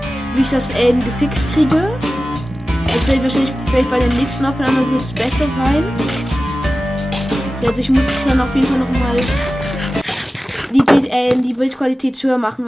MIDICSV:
0, 0, Header, 1, 5, 480
1, 0, Start_track
1, 0, Tempo, 657895
1, 1004, Time_signature, 4, 2, 24, 8
1, 7307, End_track
2, 0, Start_track
2, 0, Title_t, "Electric slide guitar"
2, 0, Program_c, 0, 29
2, 0, Note_on_c, 0, 74, 76
2, 127, Note_off_c, 0, 74, 0
2, 127, Note_on_c, 0, 72, 76
2, 241, Note_off_c, 0, 72, 0
2, 4129, Note_on_c, 0, 70, 69
2, 4625, Note_off_c, 0, 70, 0
2, 4625, Note_on_c, 0, 69, 69
2, 4845, Note_on_c, 0, 74, 94
2, 4868, Note_off_c, 0, 69, 0
2, 5535, Note_off_c, 0, 74, 0
2, 5581, Note_on_c, 0, 72, 81
2, 5644, Note_off_c, 0, 72, 0
2, 5815, Note_on_c, 0, 74, 86
2, 6033, Note_off_c, 0, 74, 0
2, 6044, Note_on_c, 0, 70, 80
2, 6495, Note_off_c, 0, 70, 0
2, 6526, Note_on_c, 0, 72, 85
2, 6591, Note_off_c, 0, 72, 0
2, 6773, Note_on_c, 0, 74, 92
2, 7145, Note_off_c, 0, 74, 0
2, 7145, Note_on_c, 0, 72, 92
2, 7256, Note_off_c, 0, 72, 0
2, 7259, Note_on_c, 0, 76, 91
2, 7307, Note_off_c, 0, 76, 0
2, 7307, End_track
3, 0, Start_track
3, 0, Title_t, "Overdriven electric guitar"
3, 0, Program_c, 1, 29
3, 26, Note_on_c, 1, 49, 84
3, 263, Note_on_c, 1, 43, 99
3, 267, Note_off_c, 1, 49, 0
3, 506, Note_off_c, 1, 43, 0
3, 509, Note_on_c, 1, 41, 94
3, 744, Note_off_c, 1, 41, 0
3, 747, Note_on_c, 1, 48, 79
3, 988, Note_off_c, 1, 48, 0
3, 992, Note_on_c, 1, 46, 96
3, 1471, Note_off_c, 1, 46, 0
3, 1474, Note_on_c, 1, 50, 94
3, 1712, Note_off_c, 1, 50, 0
3, 1714, Note_on_c, 1, 46, 64
3, 1911, Note_off_c, 1, 46, 0
3, 1961, Note_on_c, 1, 52, 100
3, 2193, Note_on_c, 1, 46, 91
3, 2195, Note_off_c, 1, 52, 0
3, 2671, Note_off_c, 1, 46, 0
3, 2681, Note_on_c, 1, 50, 89
3, 2915, Note_off_c, 1, 50, 0
3, 2923, Note_on_c, 1, 46, 103
3, 3396, Note_off_c, 1, 46, 0
3, 3401, Note_on_c, 1, 50, 89
3, 3635, Note_off_c, 1, 50, 0
3, 3640, Note_on_c, 1, 46, 69
3, 3834, Note_off_c, 1, 46, 0
3, 3880, Note_on_c, 1, 52, 98
3, 4114, Note_off_c, 1, 52, 0
3, 4129, Note_on_c, 1, 46, 96
3, 4599, Note_off_c, 1, 46, 0
3, 4605, Note_on_c, 1, 50, 84
3, 4837, Note_off_c, 1, 50, 0
3, 4839, Note_on_c, 1, 43, 106
3, 5314, Note_off_c, 1, 43, 0
3, 5324, Note_on_c, 1, 48, 100
3, 5554, Note_off_c, 1, 48, 0
3, 5557, Note_on_c, 1, 43, 67
3, 5752, Note_off_c, 1, 43, 0
3, 5804, Note_on_c, 1, 49, 97
3, 6037, Note_off_c, 1, 49, 0
3, 6043, Note_on_c, 1, 43, 101
3, 6277, Note_off_c, 1, 43, 0
3, 6287, Note_on_c, 1, 41, 103
3, 6519, Note_off_c, 1, 41, 0
3, 6525, Note_on_c, 1, 48, 89
3, 6758, Note_off_c, 1, 48, 0
3, 6776, Note_on_c, 1, 43, 109
3, 7244, Note_off_c, 1, 43, 0
3, 7253, Note_on_c, 1, 48, 84
3, 7307, Note_off_c, 1, 48, 0
3, 7307, End_track
4, 0, Start_track
4, 0, Title_t, "Fingered electric bass"
4, 0, Program_c, 2, 33
4, 39, Note_on_c, 2, 37, 84
4, 264, Note_off_c, 2, 37, 0
4, 276, Note_on_c, 2, 31, 85
4, 503, Note_off_c, 2, 31, 0
4, 515, Note_on_c, 2, 29, 91
4, 743, Note_off_c, 2, 29, 0
4, 755, Note_on_c, 2, 36, 80
4, 982, Note_off_c, 2, 36, 0
4, 997, Note_on_c, 2, 34, 80
4, 1451, Note_off_c, 2, 34, 0
4, 1479, Note_on_c, 2, 38, 73
4, 1704, Note_off_c, 2, 38, 0
4, 1720, Note_on_c, 2, 34, 73
4, 1945, Note_off_c, 2, 34, 0
4, 1963, Note_on_c, 2, 40, 86
4, 2187, Note_off_c, 2, 40, 0
4, 2201, Note_on_c, 2, 34, 78
4, 2653, Note_off_c, 2, 34, 0
4, 2687, Note_on_c, 2, 38, 78
4, 2909, Note_off_c, 2, 38, 0
4, 2927, Note_on_c, 2, 34, 94
4, 3376, Note_off_c, 2, 34, 0
4, 3406, Note_on_c, 2, 38, 80
4, 3628, Note_off_c, 2, 38, 0
4, 3645, Note_on_c, 2, 34, 77
4, 3867, Note_off_c, 2, 34, 0
4, 3885, Note_on_c, 2, 40, 87
4, 4108, Note_off_c, 2, 40, 0
4, 4128, Note_on_c, 2, 34, 93
4, 4576, Note_off_c, 2, 34, 0
4, 4610, Note_on_c, 2, 38, 78
4, 4830, Note_off_c, 2, 38, 0
4, 4853, Note_on_c, 2, 31, 89
4, 5299, Note_off_c, 2, 31, 0
4, 5342, Note_on_c, 2, 36, 80
4, 5556, Note_off_c, 2, 36, 0
4, 5579, Note_on_c, 2, 31, 83
4, 5795, Note_off_c, 2, 31, 0
4, 5815, Note_on_c, 2, 37, 85
4, 6033, Note_off_c, 2, 37, 0
4, 6058, Note_on_c, 2, 31, 94
4, 6275, Note_off_c, 2, 31, 0
4, 6305, Note_on_c, 2, 29, 92
4, 6519, Note_off_c, 2, 29, 0
4, 6539, Note_on_c, 2, 36, 88
4, 6756, Note_off_c, 2, 36, 0
4, 6778, Note_on_c, 2, 31, 85
4, 7223, Note_off_c, 2, 31, 0
4, 7257, Note_on_c, 2, 36, 86
4, 7307, Note_off_c, 2, 36, 0
4, 7307, End_track
5, 0, Start_track
5, 0, Title_t, "Drums"
5, 991, Note_on_c, 9, 42, 74
5, 995, Note_on_c, 9, 36, 104
5, 1064, Note_off_c, 9, 42, 0
5, 1067, Note_off_c, 9, 36, 0
5, 1122, Note_on_c, 9, 38, 30
5, 1195, Note_off_c, 9, 38, 0
5, 1239, Note_on_c, 9, 42, 64
5, 1312, Note_off_c, 9, 42, 0
5, 1475, Note_on_c, 9, 42, 72
5, 1477, Note_on_c, 9, 64, 62
5, 1483, Note_on_c, 9, 38, 97
5, 1548, Note_off_c, 9, 42, 0
5, 1550, Note_off_c, 9, 64, 0
5, 1556, Note_off_c, 9, 38, 0
5, 1587, Note_on_c, 9, 63, 58
5, 1660, Note_off_c, 9, 63, 0
5, 1705, Note_on_c, 9, 64, 64
5, 1719, Note_on_c, 9, 42, 60
5, 1778, Note_off_c, 9, 64, 0
5, 1792, Note_off_c, 9, 42, 0
5, 1828, Note_on_c, 9, 63, 57
5, 1900, Note_off_c, 9, 63, 0
5, 1957, Note_on_c, 9, 36, 105
5, 1957, Note_on_c, 9, 42, 63
5, 2030, Note_off_c, 9, 36, 0
5, 2030, Note_off_c, 9, 42, 0
5, 2193, Note_on_c, 9, 63, 62
5, 2196, Note_on_c, 9, 42, 64
5, 2198, Note_on_c, 9, 36, 100
5, 2266, Note_off_c, 9, 63, 0
5, 2269, Note_off_c, 9, 42, 0
5, 2271, Note_off_c, 9, 36, 0
5, 2423, Note_on_c, 9, 63, 66
5, 2434, Note_on_c, 9, 42, 60
5, 2442, Note_on_c, 9, 38, 95
5, 2496, Note_off_c, 9, 63, 0
5, 2507, Note_off_c, 9, 42, 0
5, 2515, Note_off_c, 9, 38, 0
5, 2671, Note_on_c, 9, 64, 70
5, 2680, Note_on_c, 9, 36, 109
5, 2681, Note_on_c, 9, 42, 64
5, 2744, Note_off_c, 9, 64, 0
5, 2753, Note_off_c, 9, 36, 0
5, 2754, Note_off_c, 9, 42, 0
5, 2791, Note_on_c, 9, 63, 68
5, 2864, Note_off_c, 9, 63, 0
5, 2923, Note_on_c, 9, 36, 108
5, 2925, Note_on_c, 9, 42, 69
5, 2996, Note_off_c, 9, 36, 0
5, 2998, Note_off_c, 9, 42, 0
5, 3057, Note_on_c, 9, 38, 27
5, 3130, Note_off_c, 9, 38, 0
5, 3161, Note_on_c, 9, 42, 58
5, 3234, Note_off_c, 9, 42, 0
5, 3396, Note_on_c, 9, 64, 67
5, 3401, Note_on_c, 9, 42, 69
5, 3409, Note_on_c, 9, 38, 107
5, 3469, Note_off_c, 9, 64, 0
5, 3474, Note_off_c, 9, 42, 0
5, 3482, Note_off_c, 9, 38, 0
5, 3517, Note_on_c, 9, 63, 72
5, 3590, Note_off_c, 9, 63, 0
5, 3634, Note_on_c, 9, 64, 68
5, 3642, Note_on_c, 9, 42, 61
5, 3707, Note_off_c, 9, 64, 0
5, 3715, Note_off_c, 9, 42, 0
5, 3753, Note_on_c, 9, 63, 65
5, 3826, Note_off_c, 9, 63, 0
5, 3882, Note_on_c, 9, 36, 96
5, 3882, Note_on_c, 9, 42, 62
5, 3955, Note_off_c, 9, 36, 0
5, 3955, Note_off_c, 9, 42, 0
5, 4123, Note_on_c, 9, 63, 72
5, 4124, Note_on_c, 9, 36, 99
5, 4127, Note_on_c, 9, 42, 69
5, 4196, Note_off_c, 9, 63, 0
5, 4197, Note_off_c, 9, 36, 0
5, 4200, Note_off_c, 9, 42, 0
5, 4348, Note_on_c, 9, 63, 71
5, 4365, Note_on_c, 9, 42, 60
5, 4373, Note_on_c, 9, 38, 98
5, 4420, Note_off_c, 9, 63, 0
5, 4438, Note_off_c, 9, 42, 0
5, 4446, Note_off_c, 9, 38, 0
5, 4598, Note_on_c, 9, 64, 64
5, 4607, Note_on_c, 9, 36, 96
5, 4611, Note_on_c, 9, 42, 65
5, 4671, Note_off_c, 9, 64, 0
5, 4680, Note_off_c, 9, 36, 0
5, 4684, Note_off_c, 9, 42, 0
5, 4719, Note_on_c, 9, 63, 74
5, 4729, Note_on_c, 9, 42, 64
5, 4792, Note_off_c, 9, 63, 0
5, 4802, Note_off_c, 9, 42, 0
5, 4848, Note_on_c, 9, 36, 103
5, 4854, Note_on_c, 9, 42, 67
5, 4920, Note_off_c, 9, 36, 0
5, 4927, Note_off_c, 9, 42, 0
5, 5089, Note_on_c, 9, 42, 60
5, 5162, Note_off_c, 9, 42, 0
5, 5328, Note_on_c, 9, 42, 67
5, 5336, Note_on_c, 9, 38, 118
5, 5337, Note_on_c, 9, 64, 69
5, 5401, Note_off_c, 9, 42, 0
5, 5409, Note_off_c, 9, 38, 0
5, 5410, Note_off_c, 9, 64, 0
5, 5452, Note_on_c, 9, 63, 71
5, 5525, Note_off_c, 9, 63, 0
5, 5571, Note_on_c, 9, 42, 63
5, 5571, Note_on_c, 9, 64, 67
5, 5644, Note_off_c, 9, 42, 0
5, 5644, Note_off_c, 9, 64, 0
5, 5688, Note_on_c, 9, 63, 62
5, 5761, Note_off_c, 9, 63, 0
5, 5809, Note_on_c, 9, 36, 99
5, 5809, Note_on_c, 9, 42, 68
5, 5882, Note_off_c, 9, 36, 0
5, 5882, Note_off_c, 9, 42, 0
5, 6049, Note_on_c, 9, 42, 74
5, 6052, Note_on_c, 9, 36, 102
5, 6054, Note_on_c, 9, 63, 69
5, 6122, Note_off_c, 9, 42, 0
5, 6125, Note_off_c, 9, 36, 0
5, 6127, Note_off_c, 9, 63, 0
5, 6289, Note_on_c, 9, 42, 68
5, 6297, Note_on_c, 9, 38, 109
5, 6298, Note_on_c, 9, 63, 64
5, 6362, Note_off_c, 9, 42, 0
5, 6370, Note_off_c, 9, 38, 0
5, 6371, Note_off_c, 9, 63, 0
5, 6528, Note_on_c, 9, 42, 69
5, 6530, Note_on_c, 9, 64, 71
5, 6532, Note_on_c, 9, 36, 91
5, 6601, Note_off_c, 9, 42, 0
5, 6603, Note_off_c, 9, 64, 0
5, 6604, Note_off_c, 9, 36, 0
5, 6652, Note_on_c, 9, 63, 67
5, 6725, Note_off_c, 9, 63, 0
5, 6773, Note_on_c, 9, 36, 101
5, 6776, Note_on_c, 9, 42, 69
5, 6846, Note_off_c, 9, 36, 0
5, 6849, Note_off_c, 9, 42, 0
5, 7018, Note_on_c, 9, 42, 64
5, 7091, Note_off_c, 9, 42, 0
5, 7250, Note_on_c, 9, 64, 63
5, 7258, Note_on_c, 9, 42, 61
5, 7266, Note_on_c, 9, 38, 107
5, 7307, Note_off_c, 9, 38, 0
5, 7307, Note_off_c, 9, 42, 0
5, 7307, Note_off_c, 9, 64, 0
5, 7307, End_track
0, 0, End_of_file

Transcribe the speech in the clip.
wie ich das ähm, gefixt kriege. Ich werde wahrscheinlich vielleicht bei den nächsten Aufnahmen wird es besser sein. Ja, also ich muss dann auf jeden Fall noch mal die, Bild, äh, die Bildqualität höher machen.